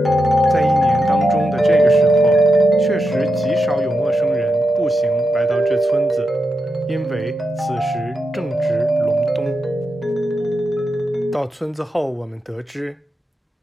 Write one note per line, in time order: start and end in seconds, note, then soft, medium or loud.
0.05 1.53 F2 loud
0.05 0.13 C5 loud
0.05 0.12 G5 loud
0.12 0.19 C5 medium
0.12 0.18 G5 medium
0.18 0.26 C5 medium
0.18 0.25 G5 loud
0.25 0.56 A3 medium
0.25 0.33 C5 medium
0.25 0.31 G5 loud
0.31 0.40 C5 medium
0.31 0.37 G5 loud
0.37 0.48 C5 medium
0.37 0.44 G5 medium
0.44 0.76 F3 medium
0.44 0.54 C5 medium
0.44 0.51 G5 loud
0.51 0.62 C5 medium
0.51 0.57 G5 loud
0.57 0.63 G5 loud
0.62 0.94 A3 medium
0.62 0.69 C5 medium
0.62 0.70 G5 loud
0.69 0.76 C5 medium
0.69 0.76 G5 loud
0.76 0.83 C5 medium
0.76 0.83 G5 medium
0.82 1.12 F3 medium
0.82 0.91 C5 medium
0.82 0.89 G5 loud
0.89 0.99 C5 medium
0.89 0.95 G5 medium
0.95 1.06 C5 medium
0.95 1.02 G5 loud
1.02 1.21 G3 medium
1.02 1.13 C5 medium
1.02 1.08 G5 medium
1.08 1.15 G5 loud
1.13 1.16 C5 medium
1.21 1.51 A3 medium
1.21 1.56 D5 medium
1.21 1.57 F5 loud
1.40 1.70 F3 medium
1.58 1.88 C3 medium
1.58 1.66 A4 medium
1.58 1.65 D5 loud
1.65 1.73 A4 medium
1.65 1.73 D5 loud
1.73 1.80 A4 medium
1.73 1.80 D5 loud
1.78 2.08 A3 medium
1.78 1.87 A4 medium
1.78 1.87 D5 loud
1.87 1.94 A4 medium
1.87 1.94 D5 loud
1.94 2.27 F3 medium
1.94 2.01 A4 medium
1.94 2.02 D5 medium
2.01 2.07 A4 medium
2.01 2.10 D5 loud
2.07 2.14 A4 medium
2.07 2.17 D5 medium
2.14 2.46 A3 medium
2.14 2.21 A4 medium
2.14 2.25 D5 loud
2.21 2.28 A4 medium
2.21 2.32 D5 loud
2.28 2.34 A4 medium
2.32 2.66 F3 medium
2.32 2.42 A4 medium
2.32 2.39 D5 loud
2.39 2.48 A4 medium
2.39 2.46 D5 medium
2.46 2.55 A4 medium
2.46 2.53 D5 loud
2.53 2.73 G3 medium
2.53 2.62 A4 medium
2.53 2.60 D5 loud
2.60 2.69 A4 medium
2.60 2.69 D5 loud
2.72 3.04 A3 medium
2.72 3.09 A4 medium
2.72 3.10 C5 medium
2.92 3.08 F3 medium
3.07 6.22 A#2 medium
3.07 6.23 F3 medium
3.11 6.24 C4 medium
3.11 3.20 C5 medium
3.11 3.20 D#5 loud
3.20 3.27 C5 medium
3.20 3.28 D#5 medium
3.27 3.34 C5 medium
3.27 3.36 D#5 medium
3.34 3.41 C5 medium
3.34 3.43 D#5 medium
3.41 3.49 C5 medium
3.41 3.50 D#5 medium
3.49 3.55 C5 medium
3.49 3.56 D#5 medium
3.55 3.63 C5 medium
3.55 3.63 D#5 medium
3.63 3.70 C5 medium
3.63 3.71 D#5 medium
3.70 3.78 C5 medium
3.70 3.78 D#5 medium
3.78 3.84 C5 medium
3.78 3.88 D#5 medium
3.84 3.87 C5 medium
3.91 3.98 A#4 medium
3.91 3.98 D5 medium
3.98 4.05 A#4 soft
3.98 4.05 D5 medium
4.05 4.13 A#4 soft
4.05 4.12 D5 medium
4.12 4.20 A#4 soft
4.12 4.20 D5 medium
4.20 4.28 A#4 soft
4.20 4.28 D5 medium
4.28 4.35 A#4 soft
4.28 4.35 D5 medium
4.35 4.42 A#4 soft
4.35 4.42 D5 medium
4.42 4.48 A#4 soft
4.42 4.48 D5 medium
4.48 4.56 A#4 soft
4.48 4.54 D5 medium
4.54 4.64 A#4 soft
4.54 4.62 D5 medium
4.62 4.71 A#4 soft
4.62 4.69 D5 medium
4.69 4.79 A#4 soft
4.69 4.75 D5 medium
4.75 4.86 A#4 soft
4.75 4.83 D5 medium
4.83 4.94 A#4 soft
4.83 4.91 D5 medium
4.91 5.01 A#4 soft
4.91 4.98 D5 medium
4.98 5.08 A#4 soft
4.98 5.04 D5 medium
5.04 5.12 D5 medium
5.08 5.16 A#4 soft
5.08 5.19 D5 medium
5.16 5.24 A#4 soft
5.16 5.27 D5 medium
5.24 5.31 A#4 soft
5.24 5.33 D5 medium
5.31 5.38 A#4 soft
5.31 5.41 D5 medium
5.38 5.46 A#4 soft
5.38 5.49 D5 medium
5.46 5.52 A#4 soft
5.46 5.56 D5 medium
5.51 5.70 G4 medium
5.51 5.59 A#4 soft
5.56 5.70 A#4 soft
5.56 5.63 D5 medium
5.63 5.71 D5 medium
5.71 5.90 A#4 medium
5.71 5.78 D5 medium
5.78 5.85 D5 medium
5.89 6.09 D5 medium
6.10 6.29 A#4 medium
6.28 7.74 C3 medium
6.28 6.35 C5 medium
6.35 6.43 C5 medium
6.43 6.52 C5 medium
6.52 6.58 C5 medium
6.58 6.67 C5 medium
6.64 7.25 D#3 medium
6.64 6.75 C5 medium
6.75 6.82 C5 medium
6.82 6.90 C5 medium
6.90 6.97 C5 medium
6.97 7.05 C5 medium
7.03 7.63 C4 soft
7.03 7.12 C5 medium
7.12 7.20 C5 medium
7.20 7.27 C5 medium
7.27 7.37 C5 medium
7.40 8.00 D#3 soft
7.40 7.59 D#5 medium
7.59 7.78 G5 medium
7.77 9.22 C3 medium
7.77 8.13 F5 medium
8.15 8.74 C4 soft
8.15 8.34 D#5 medium
8.34 8.53 C5 medium
8.51 9.11 D#3 soft
8.51 8.58 D5 medium
8.58 8.65 D5 medium
8.65 8.73 D5 medium
8.73 8.80 D5 medium
8.80 8.89 D5 medium
8.89 9.27 C4 soft
8.89 8.96 D5 medium
8.96 9.04 D5 medium
9.04 9.10 D5 medium
9.10 9.18 D5 medium
9.18 9.23 D5 medium
9.27 10.74 C3 medium
9.27 9.46 C5 medium
9.46 9.65 G#4 medium
9.64 10.24 F3 soft
9.64 10.00 A#4 medium
10.02 10.62 A#3 soft
10.02 10.09 G#4 medium
10.09 10.16 G#4 medium
10.16 10.23 G#4 medium
10.23 10.31 G#4 medium
10.31 10.38 G#4 medium
10.38 11.00 F3 soft
10.38 10.45 G#4 medium
10.45 10.52 G#4 medium
10.52 10.59 G#4 medium
10.59 10.66 G#4 medium
10.66 10.72 G#4 medium
10.72 10.79 G#4 medium
10.77 11.36 C3 medium
10.77 10.87 G#4 medium
10.87 10.94 G#4 medium
10.94 11.00 G#4 medium
11.00 11.07 G#4 medium
11.07 11.14 G#4 medium
11.14 11.36 A#3 soft
11.14 11.22 G#4 medium
11.22 11.30 G#4 medium